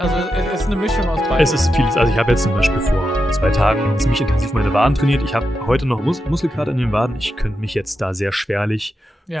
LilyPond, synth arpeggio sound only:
\new Staff \with { instrumentName = "Synth arpeggio sound" } { \time 4/4 \key a \lydian \tempo 4 = 106 fis16 fis16 r16 fis16 e'16 r16 e''16 e''16 fis16 fis16 fis16 fis16 e'16 fis'16 fis16 e'16 | fis16 fis16 r16 fis16 cis'16 r16 cis''16 cis''16 dis16 dis16 dis16 dis16 cis'16 dis'16 dis16 cis'16 | fis16 a16 fis'16 a'16 cis''16 a'16 cis''16 cis''16 fis16 r16 fis'16 a'16 cis''16 a'16 a'16 cis'16 | fis16 a16 fis'16 a'16 cis''16 a'16 cis''16 cis''16 fis16 r16 fis'16 a'16 cis''16 a'16 a'16 cis'16 | }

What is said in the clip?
Also es ist eine Mischung aus beidem. Es ist vieles. Also ich habe jetzt zum Beispiel vor zwei Tagen ziemlich intensiv meine Waden trainiert. Ich habe heute noch Mus Muskelkater in den Waden. Ich könnte mich jetzt da sehr schwerlich, ja.